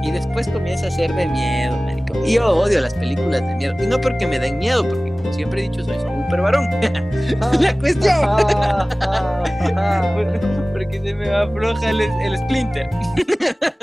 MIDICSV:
0, 0, Header, 1, 4, 480
1, 0, Start_track
1, 0, Tempo, 414938
1, 536, Time_signature, 4, 2, 24, 8
1, 15270, End_track
2, 0, Start_track
2, 0, Title_t, "Flute"
2, 0, Program_c, 0, 73
2, 0, Note_on_c, 0, 79, 92
2, 314, Note_off_c, 0, 79, 0
2, 332, Note_on_c, 0, 77, 84
2, 538, Note_off_c, 0, 77, 0
2, 564, Note_on_c, 0, 75, 90
2, 816, Note_on_c, 0, 77, 90
2, 833, Note_off_c, 0, 75, 0
2, 1030, Note_on_c, 0, 79, 96
2, 1047, Note_off_c, 0, 77, 0
2, 1263, Note_off_c, 0, 79, 0
2, 1268, Note_on_c, 0, 80, 109
2, 2176, Note_off_c, 0, 80, 0
2, 2491, Note_on_c, 0, 72, 77
2, 2713, Note_on_c, 0, 74, 86
2, 2730, Note_off_c, 0, 72, 0
2, 3215, Note_on_c, 0, 75, 89
2, 3232, Note_off_c, 0, 74, 0
2, 3707, Note_on_c, 0, 77, 81
2, 3724, Note_off_c, 0, 75, 0
2, 3935, Note_on_c, 0, 79, 93
2, 3952, Note_off_c, 0, 77, 0
2, 4159, Note_on_c, 0, 77, 86
2, 4176, Note_off_c, 0, 79, 0
2, 6070, Note_off_c, 0, 77, 0
2, 6804, Note_on_c, 0, 74, 87
2, 7032, Note_on_c, 0, 79, 102
2, 7049, Note_off_c, 0, 74, 0
2, 7528, Note_on_c, 0, 77, 93
2, 7545, Note_off_c, 0, 79, 0
2, 8015, Note_on_c, 0, 75, 78
2, 8032, Note_off_c, 0, 77, 0
2, 8958, Note_off_c, 0, 75, 0
2, 10665, Note_on_c, 0, 74, 91
2, 10877, Note_on_c, 0, 79, 98
2, 10895, Note_off_c, 0, 74, 0
2, 11348, Note_on_c, 0, 77, 97
2, 11366, Note_off_c, 0, 79, 0
2, 11819, Note_off_c, 0, 77, 0
2, 11826, Note_on_c, 0, 74, 79
2, 12736, Note_off_c, 0, 74, 0
2, 13521, Note_on_c, 0, 82, 97
2, 13995, Note_on_c, 0, 81, 96
2, 14012, Note_off_c, 0, 82, 0
2, 14241, Note_on_c, 0, 79, 96
2, 14259, Note_off_c, 0, 81, 0
2, 14703, Note_on_c, 0, 77, 83
2, 14721, Note_off_c, 0, 79, 0
2, 14946, Note_on_c, 0, 82, 91
2, 14964, Note_off_c, 0, 77, 0
2, 15199, Note_on_c, 0, 78, 93
2, 15217, Note_off_c, 0, 82, 0
2, 15270, Note_off_c, 0, 78, 0
2, 15270, End_track
3, 0, Start_track
3, 0, Title_t, "Nylon-string guitar"
3, 0, Program_c, 1, 24
3, 0, Note_on_c, 1, 48, 55
3, 58, Note_on_c, 1, 63, 53
3, 65, Note_on_c, 1, 68, 55
3, 67, Note_on_c, 1, 70, 62
3, 366, Note_off_c, 1, 63, 0
3, 369, Note_off_c, 1, 68, 0
3, 370, Note_off_c, 1, 70, 0
3, 511, Note_off_c, 1, 48, 0
3, 533, Note_on_c, 1, 53, 53
3, 535, Note_on_c, 1, 63, 56
3, 540, Note_on_c, 1, 68, 53
3, 547, Note_on_c, 1, 70, 59
3, 1216, Note_off_c, 1, 63, 0
3, 1217, Note_off_c, 1, 68, 0
3, 1223, Note_off_c, 1, 70, 0
3, 1245, Note_on_c, 1, 63, 59
3, 1249, Note_on_c, 1, 68, 58
3, 1254, Note_on_c, 1, 70, 65
3, 1472, Note_off_c, 1, 53, 0
3, 1491, Note_on_c, 1, 48, 55
3, 1933, Note_off_c, 1, 63, 0
3, 1934, Note_off_c, 1, 68, 0
3, 1935, Note_off_c, 1, 70, 0
3, 1972, Note_on_c, 1, 63, 54
3, 1978, Note_on_c, 1, 68, 56
3, 1985, Note_on_c, 1, 70, 60
3, 2283, Note_off_c, 1, 63, 0
3, 2286, Note_off_c, 1, 68, 0
3, 2290, Note_off_c, 1, 70, 0
3, 2430, Note_off_c, 1, 48, 0
3, 2466, Note_on_c, 1, 58, 53
3, 2471, Note_on_c, 1, 62, 57
3, 2476, Note_on_c, 1, 67, 49
3, 2480, Note_on_c, 1, 72, 61
3, 2774, Note_off_c, 1, 62, 0
3, 2775, Note_off_c, 1, 67, 0
3, 2775, Note_off_c, 1, 72, 0
3, 2945, Note_on_c, 1, 67, 48
3, 2949, Note_on_c, 1, 72, 55
3, 3398, Note_off_c, 1, 58, 0
3, 3421, Note_on_c, 1, 53, 53
3, 3623, Note_off_c, 1, 67, 0
3, 3625, Note_off_c, 1, 72, 0
3, 3657, Note_on_c, 1, 62, 55
3, 3660, Note_on_c, 1, 67, 58
3, 3668, Note_on_c, 1, 72, 56
3, 4339, Note_off_c, 1, 62, 0
3, 4342, Note_off_c, 1, 67, 0
3, 4344, Note_off_c, 1, 72, 0
3, 4356, Note_off_c, 1, 53, 0
3, 4372, Note_on_c, 1, 58, 55
3, 4380, Note_on_c, 1, 62, 51
3, 4380, Note_on_c, 1, 67, 56
3, 4386, Note_on_c, 1, 72, 61
3, 4819, Note_off_c, 1, 62, 0
3, 4822, Note_off_c, 1, 67, 0
3, 4824, Note_off_c, 1, 72, 0
3, 4864, Note_on_c, 1, 62, 45
3, 4869, Note_on_c, 1, 67, 46
3, 4875, Note_on_c, 1, 72, 55
3, 5313, Note_off_c, 1, 58, 0
3, 5325, Note_on_c, 1, 53, 51
3, 5339, Note_off_c, 1, 62, 0
3, 5341, Note_off_c, 1, 67, 0
3, 5344, Note_off_c, 1, 72, 0
3, 5579, Note_on_c, 1, 62, 48
3, 5584, Note_on_c, 1, 72, 59
3, 5585, Note_on_c, 1, 67, 54
3, 6022, Note_off_c, 1, 62, 0
3, 6022, Note_off_c, 1, 72, 0
3, 6023, Note_off_c, 1, 67, 0
3, 6061, Note_on_c, 1, 62, 64
3, 6067, Note_on_c, 1, 69, 59
3, 6073, Note_on_c, 1, 72, 57
3, 6269, Note_off_c, 1, 53, 0
3, 6306, Note_on_c, 1, 58, 53
3, 6743, Note_off_c, 1, 62, 0
3, 6746, Note_off_c, 1, 69, 0
3, 6747, Note_off_c, 1, 72, 0
3, 6793, Note_on_c, 1, 62, 50
3, 6797, Note_on_c, 1, 69, 46
3, 6803, Note_on_c, 1, 72, 52
3, 7240, Note_off_c, 1, 58, 0
3, 7267, Note_on_c, 1, 53, 51
3, 7709, Note_off_c, 1, 62, 0
3, 7710, Note_off_c, 1, 69, 0
3, 7711, Note_off_c, 1, 72, 0
3, 7763, Note_on_c, 1, 62, 57
3, 7769, Note_on_c, 1, 69, 58
3, 7771, Note_on_c, 1, 72, 57
3, 8194, Note_off_c, 1, 62, 0
3, 8196, Note_off_c, 1, 69, 0
3, 8198, Note_off_c, 1, 72, 0
3, 8200, Note_off_c, 1, 53, 0
3, 8229, Note_on_c, 1, 48, 54
3, 8237, Note_on_c, 1, 58, 50
3, 8242, Note_on_c, 1, 63, 55
3, 8245, Note_on_c, 1, 67, 55
3, 8874, Note_off_c, 1, 58, 0
3, 8877, Note_off_c, 1, 63, 0
3, 8877, Note_off_c, 1, 67, 0
3, 9161, Note_off_c, 1, 48, 0
3, 9194, Note_on_c, 1, 63, 53
3, 9197, Note_on_c, 1, 48, 57
3, 9198, Note_on_c, 1, 58, 51
3, 9210, Note_on_c, 1, 67, 59
3, 9664, Note_off_c, 1, 63, 0
3, 9667, Note_off_c, 1, 58, 0
3, 9672, Note_off_c, 1, 67, 0
3, 9902, Note_on_c, 1, 62, 59
3, 9902, Note_on_c, 1, 69, 57
3, 9909, Note_on_c, 1, 72, 70
3, 10125, Note_off_c, 1, 48, 0
3, 10138, Note_on_c, 1, 58, 53
3, 10582, Note_off_c, 1, 69, 0
3, 10583, Note_off_c, 1, 62, 0
3, 10586, Note_off_c, 1, 72, 0
3, 10637, Note_on_c, 1, 62, 55
3, 10641, Note_on_c, 1, 69, 48
3, 10644, Note_on_c, 1, 72, 54
3, 11075, Note_off_c, 1, 58, 0
3, 11118, Note_on_c, 1, 53, 57
3, 11550, Note_off_c, 1, 62, 0
3, 11551, Note_off_c, 1, 69, 0
3, 11554, Note_off_c, 1, 72, 0
3, 11590, Note_on_c, 1, 62, 58
3, 11598, Note_on_c, 1, 69, 55
3, 11604, Note_on_c, 1, 72, 66
3, 12026, Note_off_c, 1, 62, 0
3, 12031, Note_off_c, 1, 69, 0
3, 12033, Note_off_c, 1, 72, 0
3, 12036, Note_off_c, 1, 53, 0
3, 12041, Note_on_c, 1, 55, 52
3, 12049, Note_on_c, 1, 65, 53
3, 12052, Note_on_c, 1, 70, 52
3, 12056, Note_on_c, 1, 72, 54
3, 12974, Note_off_c, 1, 65, 0
3, 12977, Note_off_c, 1, 72, 0
3, 12978, Note_off_c, 1, 70, 0
3, 12986, Note_off_c, 1, 55, 0
3, 13008, Note_on_c, 1, 50, 56
3, 13008, Note_on_c, 1, 65, 57
3, 13014, Note_on_c, 1, 70, 53
3, 13020, Note_on_c, 1, 72, 56
3, 13693, Note_off_c, 1, 65, 0
3, 13698, Note_off_c, 1, 70, 0
3, 13699, Note_off_c, 1, 72, 0
3, 13723, Note_on_c, 1, 62, 62
3, 13733, Note_on_c, 1, 69, 61
3, 13739, Note_on_c, 1, 72, 66
3, 13949, Note_off_c, 1, 50, 0
3, 13960, Note_on_c, 1, 58, 56
3, 14411, Note_off_c, 1, 62, 0
3, 14416, Note_off_c, 1, 69, 0
3, 14419, Note_off_c, 1, 72, 0
3, 14450, Note_on_c, 1, 62, 46
3, 14455, Note_on_c, 1, 69, 45
3, 14461, Note_on_c, 1, 72, 50
3, 14904, Note_off_c, 1, 58, 0
3, 14938, Note_on_c, 1, 53, 52
3, 15270, Note_off_c, 1, 53, 0
3, 15270, Note_off_c, 1, 62, 0
3, 15270, Note_off_c, 1, 69, 0
3, 15270, Note_off_c, 1, 72, 0
3, 15270, End_track
4, 0, Start_track
4, 0, Title_t, "Fingered electric bass"
4, 0, Program_c, 2, 33
4, 0, Note_on_c, 2, 36, 85
4, 488, Note_off_c, 2, 36, 0
4, 538, Note_on_c, 2, 29, 78
4, 1451, Note_off_c, 2, 29, 0
4, 1498, Note_on_c, 2, 36, 82
4, 2411, Note_off_c, 2, 36, 0
4, 2462, Note_on_c, 2, 34, 82
4, 3374, Note_off_c, 2, 34, 0
4, 3421, Note_on_c, 2, 41, 81
4, 4334, Note_off_c, 2, 41, 0
4, 4387, Note_on_c, 2, 34, 83
4, 5297, Note_off_c, 2, 34, 0
4, 5342, Note_on_c, 2, 41, 86
4, 6255, Note_off_c, 2, 41, 0
4, 6294, Note_on_c, 2, 34, 82
4, 7211, Note_off_c, 2, 34, 0
4, 7261, Note_on_c, 2, 41, 81
4, 8175, Note_off_c, 2, 41, 0
4, 8222, Note_on_c, 2, 36, 79
4, 9135, Note_off_c, 2, 36, 0
4, 9191, Note_on_c, 2, 36, 89
4, 10099, Note_off_c, 2, 36, 0
4, 10153, Note_on_c, 2, 34, 87
4, 11060, Note_off_c, 2, 34, 0
4, 11106, Note_on_c, 2, 41, 93
4, 12016, Note_off_c, 2, 41, 0
4, 12055, Note_on_c, 2, 31, 85
4, 12970, Note_off_c, 2, 31, 0
4, 13004, Note_on_c, 2, 38, 84
4, 13924, Note_off_c, 2, 38, 0
4, 13967, Note_on_c, 2, 34, 83
4, 14885, Note_off_c, 2, 34, 0
4, 14936, Note_on_c, 2, 33, 90
4, 15270, Note_off_c, 2, 33, 0
4, 15270, End_track
0, 0, End_of_file